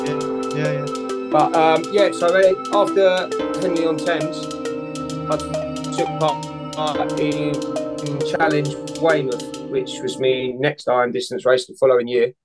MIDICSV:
0, 0, Header, 1, 6, 480
1, 0, Start_track
1, 0, Tempo, 444444
1, 1747, Time_signature, 4, 2, 24, 8
1, 11328, End_track
2, 0, Start_track
2, 0, Title_t, "Analog synth pad"
2, 0, Program_c, 0, 89
2, 0, Note_on_c, 0, 88, 86
2, 10387, Note_off_c, 0, 88, 0
2, 11328, End_track
3, 0, Start_track
3, 0, Title_t, "Ambient pad"
3, 0, Program_c, 1, 92
3, 0, Note_on_c, 1, 60, 79
3, 0, Note_on_c, 1, 69, 74
3, 0, Note_on_c, 1, 79, 82
3, 3655, Note_off_c, 1, 60, 0
3, 3668, Note_off_c, 1, 69, 0
3, 3668, Note_on_c, 1, 60, 71
3, 3743, Note_on_c, 1, 51, 81
3, 4127, Note_on_c, 1, 82, 83
3, 4135, Note_on_c, 1, 74, 86
3, 5200, Note_off_c, 1, 79, 0
3, 7668, Note_on_c, 1, 81, 89
3, 7786, Note_off_c, 1, 82, 0
3, 10387, Note_off_c, 1, 74, 0
3, 10388, Note_off_c, 1, 51, 0
3, 10388, Note_off_c, 1, 60, 0
3, 10388, Note_off_c, 1, 81, 0
3, 11328, End_track
4, 0, Start_track
4, 0, Title_t, "Synth pluck"
4, 0, Program_c, 2, 84
4, 700, Note_on_c, 2, 72, 88
4, 849, Note_off_c, 2, 72, 0
4, 1183, Note_on_c, 2, 67, 89
4, 1422, Note_on_c, 2, 64, 91
4, 1490, Note_off_c, 2, 64, 0
4, 1508, Note_off_c, 2, 67, 0
4, 1508, Note_on_c, 2, 64, 92
4, 1987, Note_off_c, 2, 64, 0
4, 2144, Note_on_c, 2, 64, 91
4, 2291, Note_off_c, 2, 64, 0
4, 2946, Note_on_c, 2, 64, 91
4, 3045, Note_off_c, 2, 64, 0
4, 3101, Note_on_c, 2, 64, 76
4, 3156, Note_off_c, 2, 64, 0
4, 3581, Note_on_c, 2, 69, 88
4, 3728, Note_off_c, 2, 69, 0
4, 4542, Note_on_c, 2, 75, 85
4, 4690, Note_off_c, 2, 75, 0
4, 5024, Note_on_c, 2, 70, 86
4, 5348, Note_off_c, 2, 70, 0
4, 5982, Note_on_c, 2, 75, 86
4, 6036, Note_off_c, 2, 75, 0
4, 6066, Note_on_c, 2, 75, 72
4, 6166, Note_off_c, 2, 75, 0
4, 6459, Note_on_c, 2, 79, 88
4, 6515, Note_off_c, 2, 79, 0
4, 6545, Note_on_c, 2, 79, 76
4, 6645, Note_off_c, 2, 79, 0
4, 6788, Note_on_c, 2, 82, 88
4, 7183, Note_off_c, 2, 82, 0
4, 8381, Note_on_c, 2, 75, 87
4, 8529, Note_off_c, 2, 75, 0
4, 8862, Note_on_c, 2, 70, 85
4, 9096, Note_on_c, 2, 67, 95
4, 9167, Note_off_c, 2, 67, 0
4, 9185, Note_on_c, 2, 67, 94
4, 9187, Note_off_c, 2, 70, 0
4, 9666, Note_off_c, 2, 67, 0
4, 9819, Note_on_c, 2, 67, 90
4, 9969, Note_off_c, 2, 67, 0
4, 11328, End_track
5, 0, Start_track
5, 0, Title_t, "Tine electric piano"
5, 0, Program_c, 3, 4
5, 0, Note_on_c, 3, 60, 74
5, 0, Note_on_c, 3, 67, 68
5, 0, Note_on_c, 3, 69, 72
5, 0, Note_on_c, 3, 71, 84
5, 3645, Note_off_c, 3, 67, 0
5, 3645, Note_off_c, 3, 69, 0
5, 3646, Note_off_c, 3, 60, 0
5, 3646, Note_off_c, 3, 71, 0
5, 3666, Note_on_c, 3, 62, 75
5, 3666, Note_on_c, 3, 63, 70
5, 3666, Note_on_c, 3, 70, 69
5, 3666, Note_on_c, 3, 72, 81
5, 7486, Note_off_c, 3, 62, 0
5, 7486, Note_off_c, 3, 63, 0
5, 7486, Note_off_c, 3, 70, 0
5, 7486, Note_off_c, 3, 72, 0
5, 7504, Note_on_c, 3, 70, 67
5, 7505, Note_on_c, 3, 62, 74
5, 7505, Note_on_c, 3, 63, 69
5, 7505, Note_on_c, 3, 72, 86
5, 11325, Note_off_c, 3, 70, 0
5, 11325, Note_off_c, 3, 72, 0
5, 11326, Note_off_c, 3, 62, 0
5, 11326, Note_off_c, 3, 63, 0
5, 11328, End_track
6, 0, Start_track
6, 0, Title_t, "Drums"
6, 67, Note_on_c, 9, 42, 95
6, 175, Note_off_c, 9, 42, 0
6, 223, Note_on_c, 9, 42, 61
6, 331, Note_off_c, 9, 42, 0
6, 464, Note_on_c, 9, 42, 50
6, 547, Note_off_c, 9, 42, 0
6, 547, Note_on_c, 9, 42, 87
6, 655, Note_off_c, 9, 42, 0
6, 703, Note_on_c, 9, 42, 59
6, 811, Note_off_c, 9, 42, 0
6, 942, Note_on_c, 9, 42, 36
6, 1027, Note_off_c, 9, 42, 0
6, 1027, Note_on_c, 9, 42, 100
6, 1135, Note_off_c, 9, 42, 0
6, 1181, Note_on_c, 9, 42, 63
6, 1289, Note_off_c, 9, 42, 0
6, 1507, Note_on_c, 9, 42, 89
6, 1615, Note_off_c, 9, 42, 0
6, 1661, Note_on_c, 9, 42, 60
6, 1769, Note_off_c, 9, 42, 0
6, 1901, Note_on_c, 9, 42, 49
6, 1987, Note_off_c, 9, 42, 0
6, 1987, Note_on_c, 9, 42, 96
6, 2095, Note_off_c, 9, 42, 0
6, 2141, Note_on_c, 9, 42, 61
6, 2249, Note_off_c, 9, 42, 0
6, 2381, Note_on_c, 9, 42, 48
6, 2467, Note_off_c, 9, 42, 0
6, 2467, Note_on_c, 9, 42, 86
6, 2575, Note_off_c, 9, 42, 0
6, 2622, Note_on_c, 9, 42, 59
6, 2730, Note_off_c, 9, 42, 0
6, 2863, Note_on_c, 9, 42, 35
6, 2948, Note_off_c, 9, 42, 0
6, 2948, Note_on_c, 9, 42, 96
6, 3056, Note_off_c, 9, 42, 0
6, 3103, Note_on_c, 9, 42, 62
6, 3211, Note_off_c, 9, 42, 0
6, 3428, Note_on_c, 9, 42, 83
6, 3536, Note_off_c, 9, 42, 0
6, 3583, Note_on_c, 9, 42, 62
6, 3691, Note_off_c, 9, 42, 0
6, 3823, Note_on_c, 9, 42, 54
6, 3908, Note_off_c, 9, 42, 0
6, 3908, Note_on_c, 9, 42, 98
6, 4016, Note_off_c, 9, 42, 0
6, 4063, Note_on_c, 9, 42, 63
6, 4171, Note_off_c, 9, 42, 0
6, 4303, Note_on_c, 9, 42, 51
6, 4389, Note_off_c, 9, 42, 0
6, 4389, Note_on_c, 9, 42, 85
6, 4497, Note_off_c, 9, 42, 0
6, 4543, Note_on_c, 9, 42, 61
6, 4651, Note_off_c, 9, 42, 0
6, 4784, Note_on_c, 9, 42, 38
6, 4868, Note_off_c, 9, 42, 0
6, 4868, Note_on_c, 9, 42, 96
6, 4976, Note_off_c, 9, 42, 0
6, 5024, Note_on_c, 9, 42, 63
6, 5132, Note_off_c, 9, 42, 0
6, 5349, Note_on_c, 9, 42, 81
6, 5457, Note_off_c, 9, 42, 0
6, 5503, Note_on_c, 9, 42, 66
6, 5611, Note_off_c, 9, 42, 0
6, 5744, Note_on_c, 9, 42, 54
6, 5827, Note_off_c, 9, 42, 0
6, 5827, Note_on_c, 9, 42, 100
6, 5935, Note_off_c, 9, 42, 0
6, 5983, Note_on_c, 9, 42, 65
6, 6091, Note_off_c, 9, 42, 0
6, 6224, Note_on_c, 9, 42, 54
6, 6309, Note_off_c, 9, 42, 0
6, 6309, Note_on_c, 9, 42, 90
6, 6417, Note_off_c, 9, 42, 0
6, 6463, Note_on_c, 9, 42, 68
6, 6571, Note_off_c, 9, 42, 0
6, 6704, Note_on_c, 9, 42, 40
6, 6787, Note_off_c, 9, 42, 0
6, 6787, Note_on_c, 9, 42, 105
6, 6895, Note_off_c, 9, 42, 0
6, 6942, Note_on_c, 9, 42, 66
6, 7050, Note_off_c, 9, 42, 0
6, 7268, Note_on_c, 9, 42, 90
6, 7376, Note_off_c, 9, 42, 0
6, 7423, Note_on_c, 9, 42, 68
6, 7531, Note_off_c, 9, 42, 0
6, 7663, Note_on_c, 9, 42, 55
6, 7748, Note_off_c, 9, 42, 0
6, 7748, Note_on_c, 9, 42, 104
6, 7856, Note_off_c, 9, 42, 0
6, 7903, Note_on_c, 9, 42, 67
6, 8011, Note_off_c, 9, 42, 0
6, 8143, Note_on_c, 9, 42, 54
6, 8228, Note_off_c, 9, 42, 0
6, 8228, Note_on_c, 9, 42, 94
6, 8336, Note_off_c, 9, 42, 0
6, 8382, Note_on_c, 9, 42, 66
6, 8490, Note_off_c, 9, 42, 0
6, 8622, Note_on_c, 9, 42, 41
6, 8707, Note_off_c, 9, 42, 0
6, 8707, Note_on_c, 9, 42, 106
6, 8815, Note_off_c, 9, 42, 0
6, 8862, Note_on_c, 9, 42, 66
6, 8970, Note_off_c, 9, 42, 0
6, 9187, Note_on_c, 9, 42, 88
6, 9295, Note_off_c, 9, 42, 0
6, 9343, Note_on_c, 9, 42, 70
6, 9451, Note_off_c, 9, 42, 0
6, 9584, Note_on_c, 9, 42, 55
6, 9668, Note_off_c, 9, 42, 0
6, 9668, Note_on_c, 9, 42, 106
6, 9776, Note_off_c, 9, 42, 0
6, 9823, Note_on_c, 9, 42, 65
6, 9931, Note_off_c, 9, 42, 0
6, 10063, Note_on_c, 9, 42, 53
6, 10148, Note_off_c, 9, 42, 0
6, 10148, Note_on_c, 9, 42, 94
6, 10256, Note_off_c, 9, 42, 0
6, 10302, Note_on_c, 9, 42, 66
6, 10410, Note_off_c, 9, 42, 0
6, 11328, End_track
0, 0, End_of_file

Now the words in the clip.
Yeah, yeah, yeah. But um, yeah, so uh, after Henley on Thames, took part in Challenge Weymouth, which was me next Iron Distance race the following year.